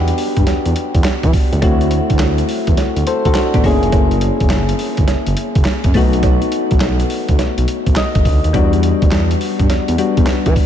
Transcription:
Already playing: analog synth bass E2, synth keys B3 D4 F#4 G4
0.08 closed hi-hat
0.18 open hi-hat
0.37 analog synth bass G2, kick, closed hi-hat
0.47 analog synth bass E2, snare, closed hi-hat, cowbell
0.66 analog synth bass E2, closed hi-hat
0.76 closed hi-hat
0.95 analog synth bass E2, kick, closed hi-hat
1.04 snare, clap, closed hi-hat, cowbell
1.23 analog synth bass E3, kick, closed hi-hat
1.33 kick, open hi-hat
1.52 analog synth bass C#2, closed hi-hat
1.62 analog synth bass D2, synth keys A3 C4 E4 F#4, kick, closed hi-hat, cowbell
1.81 closed hi-hat
1.91 closed hi-hat
2.10 analog synth bass D2, kick, closed hi-hat
2.19 analog synth bass D2, snare, clap, closed hi-hat, cowbell
2.38 closed hi-hat
2.49 open hi-hat
2.67 analog synth bass E2, kick, closed hi-hat
2.77 analog synth bass D2, snare, closed hi-hat, cowbell
2.96 analog synth bass D2, closed hi-hat
3.07 synth keys A4 C5, closed hi-hat
3.25 analog synth bass D2, synth keys F#4 A4, kick, closed hi-hat
3.35 synth keys D4 F#4, snare, clap, closed hi-hat, cowbell
3.54 analog synth bass A1, synth keys B3 D4, kick, closed hi-hat
3.64 analog synth bass F#1, synth keys A#3 C#4 E4 G#4, kick, open hi-hat
3.83 analog synth bass F1, closed hi-hat
3.92 analog synth bass F#1, kick, closed hi-hat, cowbell
4.11 closed hi-hat
4.21 closed hi-hat
4.40 analog synth bass E1, kick, closed hi-hat
4.50 analog synth bass F#1, snare, clap, closed hi-hat, cowbell
4.69 closed hi-hat
4.79 open hi-hat
4.97 analog synth bass G1, kick, closed hi-hat
5.08 analog synth bass F#1, snare, closed hi-hat, cowbell
5.26 analog synth bass F#1, closed hi-hat
5.37 closed hi-hat
5.55 analog synth bass F#1, kick, closed hi-hat
5.65 snare, clap, closed hi-hat, cowbell
5.84 analog synth bass F#2, kick, closed hi-hat
5.94 analog synth bass B1, synth keys A3 B3 D#4 F#4, kick, open hi-hat
6.13 closed hi-hat
6.23 kick, closed hi-hat, cowbell
6.42 closed hi-hat
6.52 closed hi-hat
6.71 analog synth bass B1, kick, closed hi-hat
6.80 analog synth bass B1, snare, clap, closed hi-hat, cowbell
7.00 closed hi-hat
7.10 open hi-hat
7.28 analog synth bass D2, kick, closed hi-hat
7.39 analog synth bass B1, snare, closed hi-hat, cowbell
7.58 analog synth bass B1, closed hi-hat
7.68 closed hi-hat
7.86 analog synth bass B1, kick, closed hi-hat
7.96 synth keys D#5, snare, clap, closed hi-hat, cowbell
8.15 analog synth bass F#1, kick, closed hi-hat
8.25 analog synth bass D2, kick, open hi-hat
8.44 analog synth bass D#2, closed hi-hat
8.53 analog synth bass E2, synth keys G3 B3 D4 F#4, kick, closed hi-hat, cowbell
8.73 closed hi-hat
8.83 closed hi-hat
9.02 analog synth bass D2, kick, closed hi-hat
9.11 analog synth bass E2, snare, clap, closed hi-hat, cowbell
9.31 closed hi-hat
9.41 open hi-hat
9.60 analog synth bass G2, kick, closed hi-hat
9.70 analog synth bass E2, snare, closed hi-hat, cowbell
9.88 analog synth bass E2, closed hi-hat
9.98 synth keys G3 B3 D4 F#4, closed hi-hat
10.17 analog synth bass E2, kick, closed hi-hat
10.27 snare, clap, closed hi-hat, cowbell
10.46 analog synth bass E3, kick, closed hi-hat
10.56 kick, open hi-hat

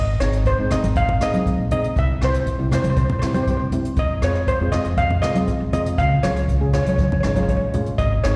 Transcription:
Already playing: upright bass G#1, steel pan D#5
0.20 upright bass G#1, steel pan G#3 C4 D#4 C#5, cross-stick, closed hi-hat
0.33 closed hi-hat
0.45 steel pan C5, kick, closed hi-hat
0.58 upright bass G#1, steel pan G#3 C4 D#4
0.71 steel pan G#3 C4 D#4 D#5, cross-stick, closed hi-hat, low conga
0.83 upright bass G#1, closed hi-hat, high conga
0.96 steel pan F5, kick, closed hi-hat
1.09 low conga
1.20 upright bass D#2, steel pan G#3 C4 D#4 D#5, cross-stick, closed hi-hat
1.33 steel pan G#3 C4 D#4, closed hi-hat, high conga
1.46 kick, closed hi-hat
1.58 upright bass A#1
1.71 steel pan G#3 C4 D#4 D#5, closed hi-hat, low conga
1.84 closed hi-hat
1.96 upright bass C2, steel pan E5, kick, closed hi-hat
2.21 upright bass C2, steel pan G3 C4 E4 C5, cross-stick, closed hi-hat
2.34 closed hi-hat
2.46 kick, closed hi-hat
2.59 upright bass C2, steel pan G3 C4 E4
2.71 steel pan G3 C4 E4 C5, cross-stick, closed hi-hat, low conga
2.82 upright bass C2, steel pan C5, closed hi-hat, high conga
2.90 steel pan C5
2.96 steel pan C5, kick, closed hi-hat
3.05 steel pan C5
3.10 steel pan C5, low conga
3.19 upright bass G2, steel pan G3 C4 C5, cross-stick, closed hi-hat
3.24 steel pan E4 C5
3.34 steel pan G3 C4 G4 C5, closed hi-hat, high conga
3.43 steel pan C5, kick
3.47 steel pan C5, closed hi-hat
3.57 upright bass C2, steel pan C5
3.72 steel pan G3 C4 E4, closed hi-hat, low conga
3.85 closed hi-hat
3.96 upright bass F2, steel pan D#5, kick, closed hi-hat
4.22 upright bass F2, steel pan G#3 C4 F4 C#5, cross-stick, closed hi-hat
4.35 closed hi-hat
4.47 steel pan C5, kick, closed hi-hat
4.60 upright bass F2, steel pan G#3 C4 F4
4.72 steel pan G#3 C4 F4 D#5, cross-stick, closed hi-hat, low conga
4.85 upright bass F2, closed hi-hat
4.97 steel pan F5, kick, closed hi-hat
5.11 low conga
5.22 upright bass C2, steel pan G#3 C4 F4 D#5, cross-stick, closed hi-hat
5.35 steel pan G#3 C4 F4, closed hi-hat, high conga
5.47 kick, closed hi-hat
5.60 upright bass F2
5.72 steel pan G#3 C4 F4 D#5, closed hi-hat, low conga
5.86 closed hi-hat
5.98 upright bass C#2, steel pan F5, kick, closed hi-hat
6.23 upright bass C#2, steel pan G#3 C#4 F4 C#5, cross-stick, closed hi-hat, high conga
6.36 closed hi-hat
6.48 kick, closed hi-hat
6.60 upright bass C#2, steel pan G#3 C#4 G#4
6.73 steel pan G#3 C#4 F4 C#5, cross-stick, closed hi-hat, low conga
6.82 upright bass C#2, steel pan C#5
6.86 steel pan C#5, closed hi-hat, high conga
6.96 steel pan C#5, kick, closed hi-hat, high conga
7.04 steel pan C#5
7.12 steel pan C#5, low conga
7.21 upright bass G#1, steel pan G#3 C#5, cross-stick, closed hi-hat
7.25 steel pan C#4 D#4 C#5
7.36 steel pan G#3 C#4 F4 C#5, closed hi-hat, high conga
7.43 steel pan C#5
7.48 steel pan C#5, kick, closed hi-hat
7.57 steel pan C#5
7.61 upright bass A1
7.73 steel pan G#3 C#4 F4, closed hi-hat, low conga
7.86 closed hi-hat
7.98 upright bass G#1, steel pan D#5, kick, closed hi-hat
8.23 upright bass G#1, steel pan G#3 C4 D#4 C#5, cross-stick, closed hi-hat

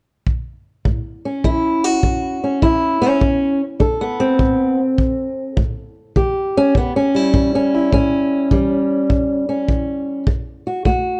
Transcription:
0.27 kick
0.85 steel-string acoustic guitar A2, kick
1.25 steel-string acoustic guitar C#4
1.44 steel-string acoustic guitar E3 E4, kick
1.84 steel-string acoustic guitar F#4
2.03 steel-string acoustic guitar E2, kick
2.44 steel-string acoustic guitar C#4
2.62 steel-string acoustic guitar E3 E4, kick
3.02 steel-string acoustic guitar C#4
3.21 steel-string acoustic guitar D3, kick
3.80 steel-string acoustic guitar D4 A4, kick
4.01 steel-string acoustic guitar B3
4.20 steel-string acoustic guitar C4
4.39 steel-string acoustic guitar A2, kick
4.98 kick
5.57 steel-string acoustic guitar A2, kick
6.16 steel-string acoustic guitar E3 G4, kick
6.57 steel-string acoustic guitar C#4
6.75 steel-string acoustic guitar E2 B3, kick
6.96 steel-string acoustic guitar C#4
7.15 steel-string acoustic guitar G3 E4
7.34 steel-string acoustic guitar E3, kick
7.55 steel-string acoustic guitar C#4
7.74 steel-string acoustic guitar E4
7.93 steel-string acoustic guitar A2 C#4, kick
8.51 steel-string acoustic guitar E3 G3, kick
9.10 steel-string acoustic guitar E2, kick
9.49 steel-string acoustic guitar C#4
9.68 steel-string acoustic guitar E3, kick
10.27 steel-string acoustic guitar D3, kick
10.67 steel-string acoustic guitar F#4
10.85 steel-string acoustic guitar A3 F#4, kick

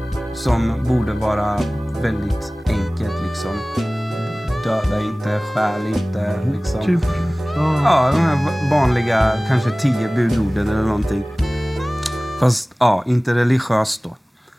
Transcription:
Already playing: fingered electric bass B1, tonewheel organ C#4 G4 B4
0.12 upright piano E4 G4 B4, kick, closed hi-hat
0.16 upright piano C#5
0.48 fingered electric bass C#2, upright piano E4 G4 B4 C#5, kick, closed hi-hat
0.85 upright piano E4 G4 B4 C#5, closed hi-hat
1.21 upright piano E4 G4 B4 C#5, closed hi-hat
1.57 fingered electric bass D2, upright piano E4 G4 B4 C#5, snare, closed hi-hat
1.94 upright piano E4 G4 B4 C#5, closed hi-hat
2.29 upright piano E4 G4 B4 C#5, kick, closed hi-hat
2.64 fingered electric bass E2, tonewheel organ D4 F#4 G#4, upright piano F#4 G#4 B4 D5, kick, closed hi-hat
2.73 harmonica B4
3.02 upright piano F#4 G#4 B4 D5, closed hi-hat
3.09 harmonica D5
3.37 upright piano F#4 G#4 B4 D5, closed hi-hat
3.55 harmonica C#5
3.74 fingered electric bass A2, upright piano F#4 G#4 B4 D5, snare, closed hi-hat
3.79 harmonica E5
4.10 upright piano F#4 G#4 B4 C#5, closed hi-hat
4.48 upright piano F#4 G#4 B4 D5, harmonica D5, kick, closed hi-hat
4.83 fingered electric bass G#2, upright piano F#4 G#4 B4 D5, kick, closed hi-hat
5.20 upright piano F#4 G#4 B4 D5, closed hi-hat
5.26 harmonica C5
5.56 upright piano F#4 G#4 B4 C#5, closed hi-hat
5.91 fingered electric bass F#2, upright piano F#4 G#4 B4 D5, closed hi-hat
5.96 snare
6.27 upright piano F#4 G#4 B4 D5, closed hi-hat
6.64 upright piano F#4 G#4 B4 C#5, kick, closed hi-hat
7.01 fingered electric bass E2, tonewheel organ F#3 G#4 D5, upright piano F#4 G#4 B4 D5, kick, closed hi-hat
7.07 harmonica D5
7.38 upright piano F#4 G#4 B4 D5, closed hi-hat
7.46 harmonica E5
7.72 upright piano F#4 G#4 B4 D5
7.76 closed hi-hat
8.09 fingered electric bass F#2, upright piano F#4 G#4 B4 D5, closed hi-hat
8.14 harmonica G#5, snare
8.45 upright piano F#4 G#4 B4 C#5, closed hi-hat
8.82 upright piano F#4 G#4 B4 E5, kick, closed hi-hat
8.92 harmonica G5
9.19 fingered electric bass G#2, upright piano F#4 G#4 B4 E5, kick, closed hi-hat
9.55 upright piano F#4 G#4 B4 D5, closed hi-hat
9.63 harmonica E5
9.93 upright piano F#4 G#4 B4 D5, closed hi-hat
10.28 fingered electric bass C#2, upright piano F#4 G#4 B4 D5, closed hi-hat
10.32 snare
10.65 upright piano F#4 G#4 B4 C#5, closed hi-hat
11.02 upright piano F#4 G#4 B4 D5, kick, closed hi-hat
11.38 fingered electric bass D2, tonewheel organ E4 F#4 C5, upright piano E4 F#4 A4 C5, kick, closed hi-hat
11.42 harmonica A4
11.75 upright piano E4 F#4 A4 B4, closed hi-hat
11.80 harmonica D5
12.11 upright piano E4 F#4 A4 C5, closed hi-hat

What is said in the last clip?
som borde vara väldigt enkelt liksom. Döda inte, stjäl inte liksom. Typ, ja. Ja, de här vanliga kanske tio budorden eller någonting. Fast ja, inte religiöst då.